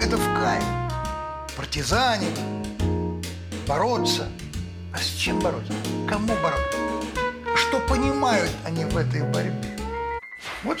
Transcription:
0.00 0.13 C#2 medium
0.00 0.43 F3 medium
0.00 0.43 A#3 medium
0.00 0.43 D#4 medium
0.00 0.44 G#4 medium
0.00 kick soft
0.00 ride soft
0.16 0.57 G#1 medium
0.16 0.47 G#4 loud
0.16 ride medium
0.46 0.59 D#3 medium
0.46 0.59 G#3 medium
0.46 0.60 C#4 medium
0.46 0.91 F4 medium
0.46 0.60 F#4 medium
0.59 1.01 B1 medium
0.59 hi-hat pedal medium
0.59 ride medium
0.89 1.48 D#4 medium
0.89 ride soft
1.03 1.72 C#2 medium
1.03 ride medium
1.48 hi-hat pedal soft
1.48 ride medium
1.76 1.90 G#2 medium
1.76 ride soft
1.91 2.60 G#2 medium
1.91 ride medium
2.21 snare medium
2.35 2.62 D#3 medium
2.35 2.62 G#3 medium
2.35 2.62 C#4 medium
2.35 2.62 F#4 medium
2.35 hi-hat pedal medium
2.35 ride medium
2.63 muted upright bass stroke soft
2.63 ride soft
2.79 3.62 F2 medium
2.79 3.05 F3 medium
2.79 3.05 A#3 medium
2.79 3.05 D#4 medium
2.79 3.06 G#4 medium
2.79 ride soft
3.23 hi-hat pedal medium
3.23 ride medium
3.52 snare soft
3.52 ride soft
3.66 4.21 G#2 medium
3.66 ride soft
3.95 4.08 F3 medium
3.95 4.09 A#3 medium
3.95 4.09 D#4 medium
3.95 4.09 F4 medium
4.09 hi-hat pedal medium
4.09 ride medium
4.25 4.38 F2 medium
4.39 4.53 D2 medium
4.39 ride soft
4.53 5.22 F2 medium
4.53 ride medium
4.97 hi-hat pedal medium
4.97 ride medium
5.26 5.40 D#2 medium
5.26 5.39 F3 medium
5.26 5.40 A#3 medium
5.26 5.40 D#4 medium
5.26 5.40 G#4 medium
5.26 ride soft
5.40 6.10 G#2 medium
5.40 ride medium
5.69 snare soft
5.84 6.10 F3 medium
5.84 6.10 A#3 soft
5.84 6.11 D#4 medium
5.84 6.11 G#4 medium
5.84 hi-hat pedal medium
5.84 ride medium
6.13 6.27 G#2 medium
6.13 ride soft
6.27 7.11 C#2 medium
6.27 6.97 C#5 loud
6.27 snare soft
6.27 ride medium
6.56 kick soft
6.56 ride soft
6.72 6.98 A#3 medium
6.72 6.98 D#4 medium
6.72 6.98 G#4 medium
6.72 6.99 C#5 medium
6.72 hi-hat pedal medium
6.72 ride medium
6.87 snare soft
7.01 snare soft
7.01 ride soft
7.15 7.99 D#2 medium
7.15 7.29 B4 loud
7.15 ride medium
7.46 7.93 A#4 medium
7.59 hi-hat pedal medium
7.59 ride medium
7.88 8.48 G#4 medium
7.88 kick medium
7.88 ride medium
8.03 8.44 G#2 medium
8.31 snare medium
8.46 8.87 G#2 medium
8.46 hi-hat pedal medium
8.46 ride medium
8.76 8.89 G#3 medium
8.76 8.89 C#4 medium
8.76 8.89 F#4 medium
8.76 8.90 B4 medium
8.76 ride soft
8.90 9.59 B2 medium
8.90 ride medium
9.19 9.75 G#3 medium
9.19 9.75 C#4 medium
9.19 9.75 F#4 medium
9.19 9.75 B4 medium
9.34 hi-hat pedal medium
9.34 ride medium
9.63 muted upright bass stroke soft
9.63 ride soft
9.77 10.20 C#2 medium
9.77 10.20 A#4 medium
9.77 ride medium

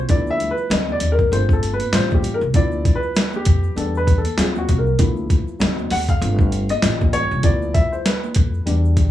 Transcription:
0.08 0.47 D2 loud
0.08 0.67 F3 medium
0.08 0.67 B3 soft
0.08 0.68 E4 medium
0.08 0.30 D5 medium
0.08 kick medium
0.08 closed hi-hat medium
0.08 shaker medium
0.27 0.49 E5 loud
0.27 high conga soft
0.27 shaker soft
0.40 closed hi-hat medium
0.40 low conga medium
0.40 shaker soft
0.51 0.71 B4 medium
0.57 shaker soft
0.70 0.94 D2 loud
0.70 1.28 F#3 medium
0.70 1.29 C4 medium
0.70 1.29 D#4 medium
0.70 0.92 D#5 medium
0.70 snare medium
0.70 closed hi-hat medium
0.88 1.12 D5 medium
0.88 high conga medium
0.88 shaker soft
1.00 1.25 D#2 medium
1.00 closed hi-hat medium
1.00 low conga medium
1.00 shaker soft
1.12 1.31 A#4 medium
1.19 kick medium
1.19 shaker soft
1.31 1.79 G1 medium
1.31 1.89 A3 soft
1.31 1.90 C4 soft
1.31 1.90 F4 medium
1.31 1.53 C5 medium
1.31 closed hi-hat medium
1.31 shaker medium
1.49 1.71 A4 medium
1.49 kick medium
1.49 shaker medium
1.63 closed hi-hat medium
1.63 shaker soft
1.73 1.92 B4 medium
1.80 closed hi-hat medium
1.80 high conga medium
1.80 shaker soft
1.93 2.31 A1 medium
1.93 2.36 G3 medium
1.93 2.36 C#4 medium
1.93 2.36 F4 medium
1.93 2.14 C5 medium
1.93 snare loud
1.93 closed hi-hat medium
1.93 shaker medium
2.11 2.35 G4 medium
2.11 kick medium
2.11 high conga medium
2.11 shaker soft
2.23 closed hi-hat medium
2.23 low conga medium
2.23 shaker soft
2.34 2.39 A#4 medium
2.41 2.54 C2 medium
2.41 shaker soft
2.54 2.92 D2 loud
2.54 3.72 F3 medium
2.54 3.73 B3 soft
2.54 3.73 E4 medium
2.54 2.97 D5 medium
2.54 kick loud
2.54 closed hi-hat medium
2.54 shaker medium
2.72 high conga soft
2.72 shaker soft
2.85 kick loud
2.85 closed hi-hat medium
2.85 low conga medium
2.85 shaker soft
2.95 3.37 B4 medium
3.03 shaker soft
3.15 snare loud
3.15 closed hi-hat loud
3.15 shaker medium
3.33 3.74 G4 medium
3.33 high conga soft
3.33 shaker soft
3.45 3.70 F2 medium
3.45 kick loud
3.45 closed hi-hat loud
3.45 low conga medium
3.45 shaker soft
3.64 shaker soft
3.76 4.24 E2 medium
3.76 4.19 G3 medium
3.76 4.19 B3 soft
3.76 4.19 D4 medium
3.76 3.96 A4 medium
3.76 closed hi-hat medium
3.76 shaker medium
3.95 4.16 B4 medium
3.95 shaker soft
4.07 kick loud
4.07 closed hi-hat medium
4.07 shaker soft
4.18 4.39 A4 medium
4.25 closed hi-hat medium
4.25 high conga medium
4.25 shaker soft
4.37 4.61 D#2 medium
4.37 4.80 F#3 soft
4.37 4.80 C4 medium
4.37 4.81 F4 medium
4.37 4.43 G#4 medium
4.37 snare medium
4.37 closed hi-hat loud
4.37 shaker medium
4.55 4.77 F#4 medium
4.55 high conga medium
4.55 shaker medium
4.68 4.93 C2 medium
4.68 kick medium
4.68 closed hi-hat medium
4.68 low conga medium
4.68 shaker soft
4.78 5.07 A#4 medium
4.86 shaker soft
4.98 5.37 D2 loud
4.98 5.57 F3 medium
4.98 5.57 B3 soft
4.98 5.57 E4 medium
4.98 kick loud
4.98 closed hi-hat medium
4.98 shaker medium
5.17 high conga soft
5.17 shaker soft
5.30 kick medium
5.30 closed hi-hat medium
5.30 low conga medium
5.30 shaker soft
5.48 shaker soft
5.59 5.84 D2 loud
5.59 6.03 F#3 medium
5.59 6.03 C4 soft
5.59 6.03 D#4 medium
5.59 snare loud
5.59 closed hi-hat loud
5.59 shaker medium
5.78 high conga medium
5.78 shaker soft
5.90 6.15 D#2 medium
5.90 5.96 F#5 loud
5.90 open hi-hat medium
5.90 low conga medium
5.90 shaker soft
6.09 6.72 F5 loud
6.09 kick medium
6.09 closed hi-hat soft
6.09 shaker soft
6.21 6.69 G1 loud
6.21 6.79 A3 soft
6.21 6.79 C4 soft
6.21 6.80 F4 medium
6.21 closed hi-hat medium
6.21 shaker medium
6.39 kick medium
6.39 shaker soft
6.52 closed hi-hat medium
6.52 shaker soft
6.69 7.15 D#5 loud
6.69 closed hi-hat medium
6.69 high conga soft
6.69 shaker soft
6.82 7.20 A1 medium
6.82 7.40 G3 medium
6.82 7.40 C#4 soft
6.82 7.41 F4 medium
6.82 snare loud
6.82 closed hi-hat medium
6.82 shaker medium
7.01 kick loud
7.01 high conga medium
7.01 shaker soft
7.13 7.45 C#5 medium
7.13 closed hi-hat medium
7.13 high conga soft
7.13 low conga medium
7.13 shaker soft
7.31 7.44 C2 medium
7.31 shaker soft
7.43 7.82 D2 loud
7.43 8.62 F3 medium
7.43 8.62 B3 soft
7.43 8.62 E4 medium
7.43 7.75 D5 medium
7.43 kick loud
7.43 closed hi-hat medium
7.43 shaker medium
7.62 high conga soft
7.62 shaker soft
7.74 7.93 E5 medium
7.74 kick medium
7.74 closed hi-hat medium
7.74 low conga medium
7.74 shaker soft
7.92 8.04 C5 medium
7.92 shaker soft
8.05 8.62 B4 medium
8.05 snare medium
8.05 closed hi-hat loud
8.24 high conga medium
8.24 shaker soft
8.35 8.60 F2 medium
8.35 kick loud
8.35 closed hi-hat loud
8.35 low conga medium
8.35 shaker soft
8.54 shaker soft
8.66 9.11 E2 medium
8.66 9.11 G3 soft
8.66 9.11 B3 soft
8.66 9.11 D4 medium
8.66 closed hi-hat medium
8.66 shaker medium
8.85 shaker soft
8.97 kick medium
8.97 closed hi-hat medium
8.97 shaker soft

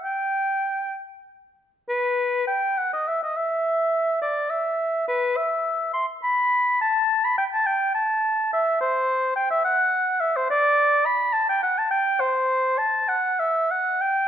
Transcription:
0.04 0.94 G5 medium
1.89 2.44 B4 medium
2.47 2.79 G5 medium
2.78 2.93 F#5 medium
2.93 3.09 D#5 medium
3.07 3.22 E5 medium
3.23 3.38 D#5 medium
3.36 4.21 E5 medium
4.21 4.52 D5 medium
4.50 5.07 E5 medium
5.08 5.38 B4 medium
5.37 5.93 E5 medium
5.94 6.06 C6 medium
6.23 6.80 B5 medium
6.81 7.26 A5 medium
7.25 7.37 B5 medium
7.38 7.44 G5 medium
7.54 7.68 A5 medium
7.66 7.94 G5 medium
7.95 8.51 A5 medium
8.53 8.80 E5 medium
8.81 9.35 C5 medium
9.36 9.50 G5 medium
9.50 9.64 E5 medium
9.64 10.22 F#5 medium
10.20 10.38 E5 medium
10.36 10.49 C5 medium
10.50 11.07 D5 medium
11.06 11.34 B5 medium
11.33 11.48 A5 medium
11.49 11.62 G5 medium
11.63 11.80 F#5 medium
11.78 11.90 A5 medium
11.91 12.21 G5 medium
12.20 12.80 C5 medium
12.78 13.10 A5 medium
13.08 13.41 F#5 medium
13.39 13.72 E5 medium
13.71 14.02 F#5 medium
14.01 14.27 G5 medium

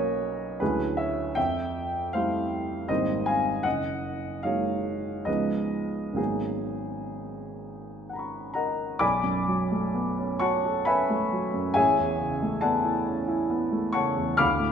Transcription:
0.00 0.63 B1 soft
0.00 0.57 F#3 soft
0.00 0.57 A#3 soft
0.00 0.57 C#4 soft
0.00 0.57 F#4 soft
0.00 0.57 A#4 soft
0.00 0.60 B4 medium
0.00 0.60 C#5 medium
0.00 0.63 D#5 medium
0.60 1.35 D2 soft
0.60 1.33 F#3 soft
0.60 1.33 A3 soft
0.60 1.34 C#4 soft
0.60 1.34 E4 soft
0.60 0.96 G#4 soft
0.60 0.98 B4 medium
0.97 1.34 C#5 soft
0.97 1.35 E5 medium
1.35 2.11 F2 soft
1.35 2.10 E5 medium
1.35 2.13 G5 medium
2.13 2.86 G3 soft
2.13 2.86 A3 soft
2.13 2.86 C4 soft
2.13 2.86 E4 soft
2.13 2.86 C5 medium
2.13 2.89 F5 medium
2.88 3.63 G#1 soft
2.88 3.61 G3 soft
2.88 3.61 A#3 soft
2.88 3.62 C4 soft
2.88 3.62 D#4 soft
2.88 3.24 C5 soft
2.88 3.26 D#5 medium
3.26 3.62 F5 soft
3.26 3.64 G#5 medium
3.63 4.41 F#1 soft
3.63 4.40 D#5 medium
3.63 4.43 F#5 medium
4.43 5.23 F#3 soft
4.43 5.24 G#3 soft
4.43 5.24 A#3 soft
4.43 5.24 D#4 soft
4.43 5.23 C#5 soft
4.43 5.27 F5 medium
5.25 6.15 C#2 soft
5.25 6.13 F3 soft
5.25 6.14 G#3 soft
5.25 6.14 B3 soft
5.25 6.14 D#4 soft
5.25 6.13 B4 soft
5.25 6.17 D#5 medium
6.13 8.96 G#1 soft
6.13 8.96 F#3 soft
6.13 8.97 A#3 soft
6.13 8.97 B3 soft
6.13 8.98 C#4 soft
6.13 8.55 G#4 soft
6.18 8.52 D#4 soft
8.09 8.53 F#5 soft
8.09 8.52 A#5 soft
8.16 8.99 B5 soft
8.16 9.03 C#6 soft
8.54 8.98 A#4 soft
8.54 8.98 D#5 soft
8.54 8.98 F#5 soft
8.54 9.01 A#5 medium
8.99 11.72 B1 soft
8.99 10.37 D5 medium
8.99 10.37 G#5 medium
8.99 10.37 B5 medium
8.99 10.40 D6 medium
9.24 9.62 F#2 soft
9.48 9.86 F#3 soft
9.71 10.09 A3 soft
9.94 10.32 B3 soft
10.18 10.55 C#4 soft
10.39 10.77 F#4 soft
10.39 10.83 C#5 medium
10.39 10.83 F#5 medium
10.39 10.84 A5 medium
10.39 10.86 C#6 medium
10.65 11.01 A4 soft
10.85 11.23 C#4 soft
10.85 11.72 B4 medium
10.85 11.72 E5 medium
10.85 11.72 G#5 medium
10.85 11.75 B5 medium
11.10 11.46 A3 soft
11.32 11.68 F#3 soft
11.54 11.76 F#2 soft
11.74 14.36 A1 soft
11.74 12.59 G#4 medium
11.74 12.58 C#5 medium
11.74 12.58 E5 medium
11.74 12.62 G#5 medium
11.99 12.33 E2 soft
12.19 12.54 C#3 soft
12.42 12.76 A3 soft
12.61 12.98 B3 soft
12.61 13.91 A4 soft
12.61 13.91 D5 soft
12.61 13.91 F#5 soft
12.61 13.92 A5 medium
12.84 13.20 E4 soft
13.05 13.41 C#4 soft
13.28 13.64 E4 soft
13.50 13.86 B3 soft
13.72 14.08 A3 soft
13.93 14.30 C#3 soft
13.93 14.36 C#5 medium
13.93 14.36 F#5 medium
13.93 14.36 A5 medium
13.93 14.38 C#6 medium
14.16 14.39 E2 soft
14.37 14.72 D2 medium
14.37 14.72 F5 medium
14.37 14.72 B5 medium
14.37 14.72 D6 medium
14.37 14.72 F6 medium
14.60 14.72 A2 soft

